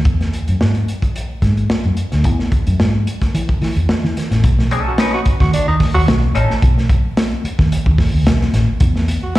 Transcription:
0.05 0.29 E2 medium
0.05 kick loud
0.05 closed hi-hat medium
0.21 snare soft
0.21 closed hi-hat soft
0.33 closed hi-hat medium
0.48 0.61 F#2 medium
0.48 closed hi-hat medium
0.61 0.84 G#2 medium
0.61 snare loud
0.75 closed hi-hat soft
0.88 closed hi-hat medium
1.02 kick medium
1.02 closed hi-hat soft
1.16 closed hi-hat medium
1.42 1.66 G#2 medium
1.42 kick medium
1.42 snare soft
1.42 closed hi-hat medium
1.57 closed hi-hat soft
1.70 muted fingered electric bass stroke soft
1.70 snare loud
1.84 1.96 F#2 medium
1.84 closed hi-hat soft
1.97 closed hi-hat medium
2.12 2.25 D2 medium
2.12 snare soft
2.12 closed hi-hat soft
2.24 2.48 E2 medium
2.24 kick loud
2.24 closed hi-hat medium
2.39 snare soft
2.52 kick loud
2.52 closed hi-hat medium
2.67 2.78 F#2 medium
2.67 closed hi-hat medium
2.80 3.03 G#2 medium
2.80 snare medium
3.07 closed hi-hat medium
3.22 kick medium
3.22 snare soft
3.22 closed hi-hat soft
3.34 3.47 E3 medium
3.34 closed hi-hat medium
3.49 kick medium
3.49 closed hi-hat soft
3.62 3.74 E3 loud
3.62 snare soft
3.62 open hi-hat medium
3.76 3.87 E2 medium
3.76 closed hi-hat soft
3.89 snare loud
4.04 4.15 E3 medium
4.04 snare soft
4.17 snare soft
4.17 closed hi-hat medium
4.31 4.42 A1 medium
4.31 snare soft
4.31 closed hi-hat soft
4.44 4.80 B1 loud
4.44 kick loud
4.44 closed hi-hat loud
4.59 snare soft
4.71 4.92 C#4 medium
4.71 4.92 D#4 medium
4.71 4.92 A4 loud
4.71 closed hi-hat medium
4.87 4.97 F#4 medium
4.98 5.16 C#4 medium
4.98 5.10 D#4 loud
4.98 5.16 D#4 medium
4.98 5.17 B4 medium
4.98 snare loud
4.98 closed hi-hat loud
5.13 5.21 F#4 medium
5.26 muted fingered electric bass stroke soft
5.26 kick medium
5.26 closed hi-hat medium
5.40 5.52 D#2 loud
5.40 5.51 F#4 loud
5.40 kick medium
5.40 snare soft
5.53 5.65 D4 loud
5.53 closed hi-hat loud
5.68 5.79 D#2 medium
5.68 5.76 D#4 medium
5.80 kick medium
5.80 snare soft
5.80 open hi-hat medium
5.94 6.06 D#2 medium
5.94 6.02 F#4 loud
6.08 6.31 B1 medium
6.08 snare loud
6.08 closed hi-hat loud
6.35 6.48 A1 medium
6.35 6.52 C#4 medium
6.35 6.53 D#4 loud
6.35 6.53 A4 loud
6.35 closed hi-hat medium
6.50 snare soft
6.62 6.99 B1 loud
6.62 kick loud
6.62 closed hi-hat medium
6.78 snare soft
6.90 kick loud
6.90 closed hi-hat medium
7.17 snare loud
7.17 closed hi-hat loud
7.44 muted fingered electric bass stroke soft
7.44 closed hi-hat medium
7.59 7.70 D#2 loud
7.59 kick medium
7.59 snare soft
7.72 closed hi-hat loud
7.86 7.98 D#2 medium
7.86 kick medium
7.98 kick medium
7.98 snare soft
7.98 open hi-hat medium
8.14 8.26 D#2 medium
8.26 8.50 B1 medium
8.26 snare loud
8.26 closed hi-hat loud
8.41 snare soft
8.53 8.66 A1 medium
8.53 snare soft
8.53 closed hi-hat medium
8.80 9.17 E2 loud
8.80 kick loud
8.80 closed hi-hat loud
8.96 snare soft
9.08 closed hi-hat medium
9.23 9.33 F#4 medium
9.35 snare loud
9.35 closed hi-hat loud

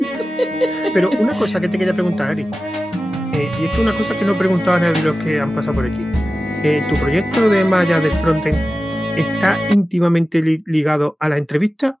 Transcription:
0.00 1.27 D#2 medium
0.00 0.11 G3 soft
0.00 1.27 A#3 soft
0.00 0.16 C#4 medium
0.11 0.89 G3 soft
0.11 1.33 D#4 medium
0.51 1.29 D#3 soft
0.91 1.30 G3 soft
1.31 2.11 G#2 medium
1.31 2.49 G#3 medium
1.71 2.50 E3 soft
2.12 2.51 G#2 soft
2.52 3.31 G#2 medium
2.52 2.92 D#4 medium
2.52 snare soft
2.73 snare soft
2.92 3.71 D#3 soft
2.92 3.37 C4 medium
2.92 high tom medium
3.13 mid tom medium
3.33 3.72 G#2 soft
3.33 4.55 C#4 medium
3.33 mid tom medium
3.53 floor tom medium
3.72 6.09 A1 medium
3.72 4.94 E3 medium
3.72 4.53 A3 medium
3.72 kick medium
3.72 crash medium
3.94 4.74 B3 medium
4.13 4.53 C#4 soft
4.13 5.69 E4 soft
4.13 closed hi-hat soft
4.33 5.53 A4 medium
4.54 6.10 A3 soft
4.54 5.34 C#4 soft
4.54 4.97 C#4 medium
4.54 closed hi-hat soft
4.74 5.14 B3 medium
4.94 6.13 E3 medium
4.94 6.17 A3 medium
4.94 snare loud
4.94 closed hi-hat medium
5.15 5.94 B3 medium
5.33 5.72 C#4 soft
5.33 closed hi-hat soft
5.54 6.21 A4 medium
5.73 6.21 C#4 soft
5.73 6.12 E4 soft
5.73 kick medium
5.73 closed hi-hat soft
5.94 6.33 B3 soft
6.13 8.21 G#1 loud
6.13 7.31 E3 medium
6.13 6.52 G#3 medium
6.13 7.36 B3 medium
6.13 kick loud
6.13 closed hi-hat medium
6.33 7.12 B3 medium
6.53 6.91 G#3 soft
6.53 6.92 E4 soft
6.53 closed hi-hat soft
6.73 7.91 G#4 medium
6.93 8.11 G#3 medium
6.93 7.72 E4 medium
6.93 kick medium
6.93 snare soft
6.93 closed hi-hat soft
7.13 7.53 B3 medium
7.32 8.60 E3 medium
7.32 7.75 E4 medium
7.32 snare loud
7.32 closed hi-hat medium
7.54 8.30 B3 medium
7.71 8.14 C#4 medium
7.71 8.12 E4 soft
7.71 closed hi-hat soft
7.93 8.60 G#4 medium
8.12 8.51 G#3 soft
8.12 8.52 D#4 medium
8.12 kick medium
8.12 closed hi-hat soft
8.32 8.51 B3 soft
8.51 9.76 A1 loud
8.51 8.70 A3 medium
8.51 8.90 A3 medium
8.51 9.76 C#4 medium
8.51 kick medium
8.51 closed hi-hat medium
8.71 9.49 A3 medium
8.90 9.30 A3 medium
8.90 9.30 C#4 medium
8.90 closed hi-hat soft
9.10 9.76 F#4 medium
9.31 9.76 A3 medium
9.31 9.76 C#4 medium
9.31 closed hi-hat soft
9.50 9.69 A3 medium
9.70 9.76 A3 medium
9.70 snare loud
9.70 closed hi-hat medium

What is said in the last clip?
Pero una cosa que te quería preguntar, Ari, eh, y esto es una cosa que no he preguntado a nadie de los que han pasado por aquí. Eh, ¿Tu proyecto de malla del frontend está íntimamente ligado a la entrevista?